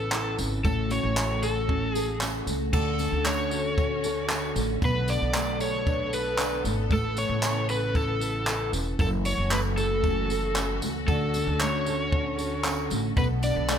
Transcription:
Already playing: upright bass A1, string section C#3 B3 A4, nylon-string guitar A3 C#4 E4 B4, electric slide guitar A4
0.12 nylon-string guitar E4, clap, tambourine
0.38 upright bass G#1, nylon-string guitar C#4, tambourine
0.64 upright bass A1, nylon-string guitar A2, string section A3 F#4, electric slide guitar A4, kick, tambourine
0.90 nylon-string guitar C#4, electric slide guitar C#5, tambourine
1.03 upright bass A1
1.16 nylon-string guitar A3, clap, tambourine
1.42 nylon-string guitar A4, electric slide guitar A4, tambourine
1.69 nylon-string guitar C#4, kick
1.94 electric slide guitar G#4, nylon-string guitar A4, tambourine
2.21 nylon-string guitar C#4, clap, tambourine
2.47 upright bass C#2, nylon-string guitar A3, tambourine
2.73 upright bass D2, nylon-string guitar D3, string section D3 C#4 F#4, electric slide guitar A4, kick, crash, tambourine
2.99 nylon-string guitar C#4, tambourine
3.12 upright bass D2
3.25 nylon-string guitar A3, electric slide guitar C#5, clap, tambourine
3.51 nylon-string guitar A4, tambourine
3.78 nylon-string guitar C#4, kick, tambourine
4.04 nylon-string guitar A4, tambourine
4.30 nylon-string guitar C#4, clap, tambourine
4.56 upright bass A1, nylon-string guitar A3, tambourine
4.82 upright bass B1, nylon-string guitar B2, string section B3 A4, electric slide guitar B4, kick, tambourine
5.08 nylon-string guitar D4, electric slide guitar D5, tambourine
5.21 upright bass B1
5.34 nylon-string guitar A3, clap, tambourine
5.60 nylon-string guitar A4, electric slide guitar C#5, tambourine
5.86 nylon-string guitar D4, kick, tambourine
6.13 nylon-string guitar A4, electric slide guitar B4, tambourine
6.38 nylon-string guitar D4, clap, tambourine
6.64 upright bass G#1, nylon-string guitar A3, tambourine
6.90 upright bass A1, string section C#3, nylon-string guitar A3, electric slide guitar A4, kick, tambourine
7.17 nylon-string guitar E4, electric slide guitar C#5, tambourine
7.29 upright bass A1
7.43 nylon-string guitar C#4, clap, tambourine
7.68 nylon-string guitar B4, electric slide guitar B4, tambourine
7.94 nylon-string guitar E4, electric slide guitar A4, kick, tambourine
8.20 nylon-string guitar B4, tambourine
8.47 nylon-string guitar E4, clap, tambourine
8.73 upright bass E1, nylon-string guitar C#4, tambourine
8.99 upright bass F#1, nylon-string guitar F#2, string section E3 A3 F#4, electric slide guitar A4, kick, tambourine
9.25 nylon-string guitar C#4, electric slide guitar C#5, tambourine
9.38 upright bass F#1
9.51 nylon-string guitar A3, electric slide guitar B4, clap, tambourine
9.77 nylon-string guitar A4, electric slide guitar A4, tambourine
10.03 nylon-string guitar C#4, kick, tambourine
10.30 nylon-string guitar A4, tambourine
10.56 nylon-string guitar C#4, clap, tambourine
10.81 upright bass C#2, nylon-string guitar A3, tambourine
11.08 upright bass D2, nylon-string guitar D3, string section D3 C#4, electric slide guitar A4, kick, tambourine
11.34 nylon-string guitar C#4, tambourine
11.47 upright bass D2
11.60 nylon-string guitar A3, electric slide guitar C#5, clap, tambourine
11.86 nylon-string guitar A4, tambourine
12.12 nylon-string guitar C#4, kick
12.38 nylon-string guitar A4, tambourine
12.64 nylon-string guitar C#4, clap, tambourine
12.90 upright bass A1, nylon-string guitar A3, tambourine
13.16 upright bass B1, nylon-string guitar B2, string section D3 B3 A4, electric slide guitar B4, kick, tambourine
13.43 nylon-string guitar D4, electric slide guitar D5, tambourine
13.56 upright bass B1
13.69 nylon-string guitar A3, clap, tambourine

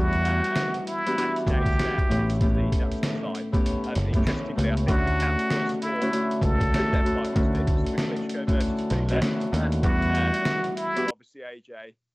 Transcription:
Already playing: picked electric bass E2, harp E3 G3 B3 D4 F#4, muted trumpet F#4
0.13 closed hi-hat
0.25 closed hi-hat
0.44 closed hi-hat
0.56 snare, closed hi-hat
0.74 closed hi-hat
0.86 muted trumpet E4, closed hi-hat
1.06 harp E3 B3 D4 F#4 G4, closed hi-hat
1.16 harp E3 B3 D4 F#4 G4, closed hi-hat
1.36 closed hi-hat
1.47 picked electric bass D2, muted trumpet G4, kick, closed hi-hat
1.66 kick, closed hi-hat
1.78 harp E3 B3 D4 F#4 G4, snare, closed hi-hat
1.98 kick, closed hi-hat
2.09 picked electric bass A1, harp A2 A3 B3 C#4 G4, closed hi-hat
2.30 closed hi-hat
2.41 harp A2 A3 B3 C#4 G4, kick, closed hi-hat
2.72 kick, closed hi-hat
2.92 closed hi-hat
3.03 snare, closed hi-hat
3.35 closed hi-hat
3.52 harp A2 A3 B3 C#4 G4, kick, closed hi-hat
3.66 closed hi-hat
3.84 closed hi-hat
3.95 picked electric bass F#1, snare, closed hi-hat
4.13 harp A2 A3 B3 C#4 G4, kick, closed hi-hat
4.26 harp A2 A3 B3 C#4 G4, snare, closed hi-hat
4.56 picked electric bass C#2, harp A2 A3 B3 C#4 G4, closed hi-hat
4.77 closed hi-hat
4.88 picked electric bass D2, harp D3 A3 C#4 E4 F#4, muted trumpet F#4, kick, closed hi-hat
5.07 closed hi-hat
5.20 closed hi-hat
5.39 closed hi-hat
5.50 snare, closed hi-hat
5.69 closed hi-hat
5.81 muted trumpet E4, closed hi-hat
6.01 harp D3 A3 C#4 E4 F#4, closed hi-hat
6.12 harp D3 A3 C#4 E4 F#4, closed hi-hat
6.31 closed hi-hat
6.42 picked electric bass C#2, muted trumpet A4, kick, closed hi-hat
6.61 kick, closed hi-hat
6.74 harp D3 A3 C#4 E4 F#4, snare, closed hi-hat
6.93 kick, closed hi-hat
7.03 harp D3 A3 C#4 E4 F#4, closed hi-hat
7.25 closed hi-hat
7.32 picked electric bass D2, harp D3 A3 E4, kick, closed hi-hat
7.36 harp C#4 F#4
7.55 closed hi-hat
7.67 kick, closed hi-hat
7.86 closed hi-hat
7.98 snare, closed hi-hat
8.17 closed hi-hat
8.29 closed hi-hat
8.47 harp D3 A3 C#4 E4 F#4, kick, closed hi-hat
8.61 closed hi-hat
8.79 closed hi-hat
8.90 picked electric bass B1, snare, closed hi-hat
9.09 harp D3 A3 C#4 E4 F#4, closed hi-hat
9.20 harp D3 A3 C#4 E4 F#4, snare, closed hi-hat
9.41 closed hi-hat
9.51 picked electric bass D#2, harp D3 A3 C#4 E4 F#4, closed hi-hat
9.72 closed hi-hat
9.83 picked electric bass E2, harp E3 G3 B3 D4 F#4, muted trumpet F#4, kick, closed hi-hat
10.02 closed hi-hat
10.15 closed hi-hat
10.34 closed hi-hat
10.45 snare, closed hi-hat
10.64 closed hi-hat
10.76 muted trumpet E4, closed hi-hat
10.96 harp E3 B3 D4 F#4 G4, closed hi-hat
11.06 harp E3 B3 D4 F#4 G4

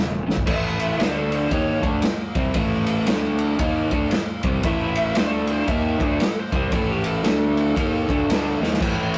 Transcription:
Already playing: fingered electric bass E1, overdriven electric guitar E2 C#3
0.27 fingered electric bass G#1, overdriven electric guitar E2 C#3, snare
0.37 kick
0.47 fingered electric bass A1, overdriven electric guitar A2 E3 A3, lead electric guitar E5, kick, crash
0.80 ride
0.98 fingered electric bass D2, overdriven electric guitar D3 A3 D4, lead electric guitar C5, snare, ride
1.18 lead electric guitar A4
1.32 lead electric guitar C5, ride
1.51 fingered electric bass D#2, overdriven electric guitar D#3 A#3 D#4, lead electric guitar C#5, kick, ride
1.82 fingered electric bass D2, overdriven electric guitar D3 A3 D4, kick, ride
2.02 muted overdriven electric guitar stroke, muted fingered electric bass stroke, snare, ride
2.35 fingered electric bass C2, overdriven electric guitar C3 G3 C4, kick, ride
2.54 fingered electric bass A1, overdriven electric guitar A2 E3 A3, kick, ride
2.86 ride
3.06 fingered electric bass D2, overdriven electric guitar D3 A3 D4, snare, ride
3.38 ride
3.59 fingered electric bass D#2, overdriven electric guitar D#3 A#3 D#4, kick, ride
3.91 fingered electric bass D2, overdriven electric guitar D3 A3 D4, kick, ride
4.11 muted overdriven electric guitar stroke, muted fingered electric bass stroke, snare, ride
4.43 fingered electric bass C2, overdriven electric guitar C3 G3 C4, kick, ride
4.63 fingered electric bass A1, overdriven electric guitar A2 E3 A3, lead electric guitar E5, kick, ride
4.95 ride
5.15 fingered electric bass D2, overdriven electric guitar D3 A3 D4, lead electric guitar C5, snare, ride
5.33 lead electric guitar A4
5.47 ride
5.52 lead electric guitar C5
5.67 fingered electric bass D#2, overdriven electric guitar D#3 A#3 D#4, lead electric guitar E5, kick, ride
6.00 fingered electric bass D2, overdriven electric guitar D3 A3 D4, kick, ride
6.20 lead electric guitar A4, muted fingered electric bass stroke, muted overdriven electric guitar stroke, snare, ride
6.40 lead electric guitar C5
6.52 fingered electric bass C2, overdriven electric guitar C3 G3 C4, kick, ride
6.72 fingered electric bass A1, overdriven electric guitar A2 E3 A3, lead electric guitar A4, kick, ride
6.89 lead electric guitar G4
7.04 lead electric guitar A4, ride
7.24 fingered electric bass D2, overdriven electric guitar D3 A3 D4, snare, ride
7.57 ride
7.76 fingered electric bass D#2, overdriven electric guitar D#3 A#3 D#4, kick, ride
8.09 fingered electric bass D2, overdriven electric guitar D3 A3 D4, kick, ride
8.29 fingered electric bass D2, overdriven electric guitar D3 A3 D4, snare, ride
8.60 fingered electric bass D#2, overdriven electric guitar D#3 A#3 D#4, snare
8.73 snare
8.80 fingered electric bass A1, overdriven electric guitar A2 E3 A3, kick, ride, crash
9.14 ride

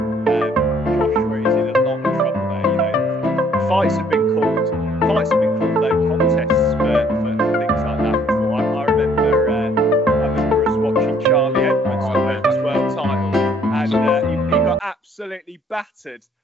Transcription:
Already playing: grand piano A2
0.26 grand piano F3 A3 D4 F4, synth pluck A4
0.41 synth pluck D5
0.56 grand piano D2, synth pluck C5
0.85 grand piano F3 A3 D4 F4
1.01 synth pluck A4
1.16 grand piano A2, synth pluck A4
1.45 grand piano F3 A3 D4 F4, synth pluck C5
1.75 grand piano C3, synth pluck C5
2.04 grand piano E3 G3 C4 E4, synth pluck C5
2.20 synth pluck D5
2.34 grand piano G2
2.63 grand piano E3 G3 C4 E4, synth pluck C5
2.79 synth pluck E5
2.94 grand piano C3, synth pluck D5
3.23 grand piano E3 G3 C4 E4
3.38 synth pluck C5
3.53 grand piano G2, synth pluck C5
3.82 grand piano E3 G3 C4 E4
4.13 grand piano A2, synth pluck A4
4.42 grand piano E3 A3 C4 E4, synth pluck A4
4.57 synth pluck C5
4.72 grand piano E2
5.01 grand piano E3 A3 C4 E4, synth pluck A4
5.16 synth pluck D5
5.31 grand piano A2, synth pluck C5
5.61 grand piano E3 A3 C4 E4
5.76 synth pluck A4
5.91 grand piano E2, synth pluck A4
6.20 grand piano E3 A3 C4 E4, synth pluck C5
6.50 grand piano D2, synth pluck C5
6.79 grand piano F3 A3 D4 F4, synth pluck C5
6.95 synth pluck D5
7.10 grand piano A2
7.39 grand piano F3 A3 D4 F4, synth pluck C5
7.54 synth pluck F5
7.69 grand piano D2, synth pluck D5
7.98 grand piano F3 A3 D4 F4
8.14 synth pluck C5
8.28 grand piano A2, synth pluck C5
8.57 grand piano F3 A3 D4 F4
8.88 grand piano D2, synth pluck A4
9.17 grand piano F3 A3 D4 F4, synth pluck A4
9.33 synth pluck C5
9.47 grand piano A2
9.76 grand piano F3 A3 D4 F4, synth pluck A4
9.92 synth pluck D5
10.07 grand piano D2, synth pluck C5
10.36 grand piano F3 A3 D4 F4
10.51 synth pluck A4
10.66 grand piano A2, synth pluck A4
10.95 grand piano F3 A3 D4 F4, synth pluck C5
11.25 grand piano C3, synth pluck C5
11.54 grand piano G3 C4 E4 G4, synth pluck D5
11.70 synth pluck C5
11.85 grand piano G2
12.14 grand piano G3 C4 E4 G4, synth pluck C5
12.44 grand piano C3, synth pluck D5
12.73 grand piano G3 C4 E4 G4
13.04 grand piano G2
13.33 grand piano G3 C4 E4 G4
13.63 grand piano A2
13.92 grand piano A3 C4 E4 A4
14.08 synth pluck C5
14.23 grand piano E2
14.52 grand piano A3 C4 E4 A4, synth pluck D5

